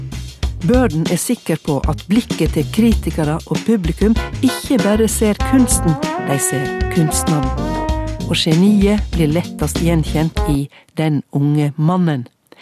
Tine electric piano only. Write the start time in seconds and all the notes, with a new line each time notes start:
5.40 G#2
5.57 F#3 A#3
5.71 C3 F3 F#3 A#3
6.18 C3 F3 F#3 A#3
6.50 G#2
6.64 F#3 A#3
6.81 G#2
6.95 F#3 A#3
7.57 C3 F3 F#3 A#3
7.89 G#2
8.05 F#3 A#3
8.19 C3 F3 F#3 A#3
8.66 C3 F3 F#3 A#3
8.98 G#2
9.12 F#3 A#3
9.29 G#2
9.44 F#3 A#3
9.75 F#3 A#3
9.92 G#2
10.06 F#3 A#3
10.37 G#2